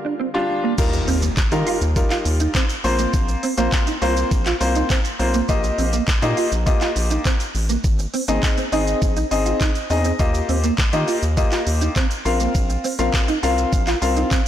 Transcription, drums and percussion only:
0.78 kick loud
0.78 crash loud
0.78 shaker medium
0.93 closed hi-hat medium
0.93 shaker medium
1.08 open hi-hat medium
1.08 shaker medium
1.22 closed hi-hat medium
1.22 shaker medium
1.37 kick loud
1.37 clap loud
1.37 shaker medium
1.52 closed hi-hat medium
1.52 shaker medium
1.67 open hi-hat medium
1.67 shaker medium
1.81 closed hi-hat medium
1.81 shaker medium
1.96 kick loud
1.96 shaker medium
2.10 clap medium
2.10 closed hi-hat medium
2.10 shaker medium
2.25 open hi-hat medium
2.25 shaker medium
2.40 closed hi-hat medium
2.40 shaker medium
2.55 kick loud
2.55 clap loud
2.55 shaker medium
2.70 closed hi-hat medium
2.70 shaker medium
2.84 open hi-hat medium
2.84 shaker soft
2.99 closed hi-hat medium
2.99 shaker medium
3.14 kick loud
3.14 shaker medium
3.28 closed hi-hat medium
3.28 shaker medium
3.43 open hi-hat medium
3.43 shaker medium
3.58 closed hi-hat medium
3.58 shaker medium
3.72 kick loud
3.72 clap loud
3.72 shaker medium
3.87 closed hi-hat medium
3.87 shaker medium
4.02 open hi-hat medium
4.02 shaker medium
4.16 closed hi-hat medium
4.16 shaker medium
4.31 kick loud
4.31 shaker medium
4.46 clap medium
4.46 closed hi-hat medium
4.46 shaker medium
4.61 open hi-hat medium
4.61 shaker medium
4.75 closed hi-hat medium
4.75 shaker medium
4.90 kick loud
4.90 clap loud
4.90 shaker medium
5.05 closed hi-hat medium
5.05 shaker medium
5.20 open hi-hat medium
5.20 shaker soft
5.20 shaker medium
5.34 closed hi-hat medium
5.34 shaker medium
5.49 kick loud
5.49 shaker medium
5.64 closed hi-hat medium
5.64 shaker medium
5.78 open hi-hat medium
5.78 shaker medium
5.93 closed hi-hat medium
5.93 shaker medium
6.08 kick loud
6.08 clap loud
6.08 shaker medium
6.22 closed hi-hat medium
6.22 shaker medium
6.37 open hi-hat medium
6.37 shaker medium
6.52 closed hi-hat medium
6.52 shaker medium
6.67 kick loud
6.67 shaker medium
6.81 clap medium
6.81 closed hi-hat medium
6.81 shaker medium
6.96 open hi-hat medium
6.96 shaker medium
7.11 closed hi-hat medium
7.11 shaker medium
7.25 kick loud
7.25 clap loud
7.25 shaker medium
7.40 closed hi-hat medium
7.40 shaker medium
7.55 open hi-hat medium
7.55 shaker medium
7.55 shaker soft
7.69 closed hi-hat medium
7.69 shaker medium
7.84 kick loud
7.84 shaker medium
7.99 closed hi-hat medium
7.99 shaker medium
8.14 open hi-hat medium
8.14 shaker medium
8.28 closed hi-hat medium
8.28 shaker medium
8.43 kick loud
8.43 clap loud
8.43 shaker medium
8.58 closed hi-hat medium
8.58 shaker medium
8.72 open hi-hat medium
8.72 shaker medium
8.87 closed hi-hat medium
8.87 shaker medium
9.02 kick loud
9.02 shaker medium
9.17 closed hi-hat medium
9.17 shaker medium
9.31 open hi-hat medium
9.31 shaker medium
9.46 closed hi-hat medium
9.46 shaker medium
9.61 kick loud
9.61 clap loud
9.61 shaker medium
9.75 closed hi-hat medium
9.75 shaker medium
9.90 open hi-hat medium
9.90 shaker soft
10.05 closed hi-hat medium
10.05 shaker medium
10.19 kick loud
10.19 shaker medium
10.34 closed hi-hat medium
10.34 shaker medium
10.49 open hi-hat medium
10.49 shaker medium
10.64 closed hi-hat medium
10.64 shaker medium
10.78 kick loud
10.78 clap loud
10.78 shaker medium
10.93 closed hi-hat medium
10.93 shaker medium
11.08 open hi-hat medium
11.08 shaker medium
11.22 closed hi-hat medium
11.22 shaker medium
11.37 kick loud
11.37 shaker medium
11.52 clap medium
11.52 closed hi-hat medium
11.52 shaker medium
11.67 open hi-hat medium
11.67 shaker medium
11.81 closed hi-hat medium
11.81 shaker medium
11.96 kick loud
11.96 clap loud
11.96 shaker medium
12.11 closed hi-hat medium
12.11 shaker medium
12.26 open hi-hat medium
12.26 shaker soft
12.26 shaker medium
12.40 closed hi-hat medium
12.40 shaker medium
12.55 kick loud
12.55 shaker medium
12.70 closed hi-hat medium
12.70 shaker medium
12.84 open hi-hat medium
12.84 shaker medium
12.99 closed hi-hat medium
12.99 shaker medium
13.14 kick loud
13.14 clap loud
13.14 shaker medium
13.28 closed hi-hat medium
13.28 shaker medium
13.43 open hi-hat medium
13.43 shaker medium
13.58 closed hi-hat medium
13.58 shaker medium
13.73 kick loud
13.73 shaker medium
13.87 clap medium
13.87 closed hi-hat medium
13.87 shaker medium
14.02 open hi-hat medium
14.02 shaker medium
14.16 closed hi-hat medium
14.16 shaker medium
14.31 kick loud
14.31 clap loud
14.31 shaker medium

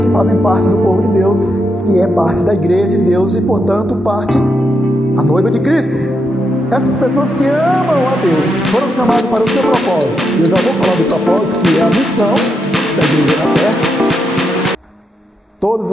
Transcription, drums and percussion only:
8.65 snare soft
8.65 closed hi-hat medium
8.92 closed hi-hat medium
9.10 snare soft
9.16 snare soft
9.16 closed hi-hat medium
9.36 closed hi-hat medium
9.47 snare medium
9.74 snare soft
9.74 closed hi-hat medium
9.91 closed hi-hat soft
10.01 closed hi-hat medium
10.18 snare soft
10.29 closed hi-hat medium
10.45 closed hi-hat medium
10.56 snare medium
10.56 closed hi-hat medium
10.83 snare medium
10.83 closed hi-hat medium
11.10 closed hi-hat medium
11.37 closed hi-hat medium
11.55 closed hi-hat medium
11.65 snare medium
11.92 snare medium
11.92 closed hi-hat medium
12.09 closed hi-hat soft
12.19 closed hi-hat medium
12.36 snare medium
12.47 closed hi-hat medium
12.63 closed hi-hat medium
12.74 snare medium
12.74 closed hi-hat medium
13.01 snare medium
13.01 closed hi-hat medium
13.28 snare medium
13.28 closed hi-hat medium
13.56 snare medium
13.56 closed hi-hat medium
13.73 closed hi-hat medium
13.83 snare medium
14.10 snare medium
14.10 closed hi-hat medium
14.27 closed hi-hat soft
14.37 snare medium
14.37 closed hi-hat medium
14.42 closed hi-hat medium
14.46 closed hi-hat soft
14.50 closed hi-hat soft
14.55 closed hi-hat soft
14.57 closed hi-hat soft
14.60 closed hi-hat soft
14.63 snare medium
14.63 closed hi-hat soft
14.65 closed hi-hat medium

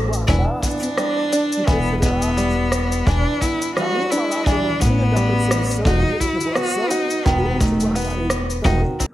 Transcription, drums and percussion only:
0.13 shaker soft
0.28 kick loud
0.28 shaker soft
0.63 kick medium
0.63 shaker medium
0.83 shaker soft
0.97 cross-stick medium
0.97 shaker soft
1.33 shaker medium
1.52 shaker soft
1.68 kick loud
1.68 shaker soft
2.02 kick medium
2.02 shaker medium
2.22 shaker soft
2.38 shaker soft
2.72 cross-stick medium
2.72 shaker medium
2.92 shaker soft
3.07 kick loud
3.07 shaker soft
3.41 kick medium
3.41 shaker medium
3.62 shaker soft
3.77 cross-stick medium
3.77 shaker soft
4.12 shaker medium
4.31 shaker soft
4.46 kick loud
4.46 shaker soft
4.81 kick medium
4.81 shaker medium
5.16 shaker soft
5.51 cross-stick medium
5.51 shaker medium
5.71 shaker soft
5.85 kick loud
5.85 shaker soft
6.20 kick medium
6.20 shaker medium
6.41 shaker soft
6.55 cross-stick medium
6.55 shaker soft
6.91 shaker medium
7.10 shaker soft
7.26 kick loud
7.26 shaker soft
7.61 kick loud
7.61 shaker medium
7.80 shaker soft
7.96 shaker soft
7.98 shaker soft
8.01 shaker soft
8.04 shaker soft
8.07 shaker soft
8.10 shaker soft
8.12 shaker soft
8.30 cross-stick medium
8.30 shaker medium
8.50 shaker soft
8.65 kick loud
8.65 shaker soft
9.00 kick medium
9.00 shaker medium

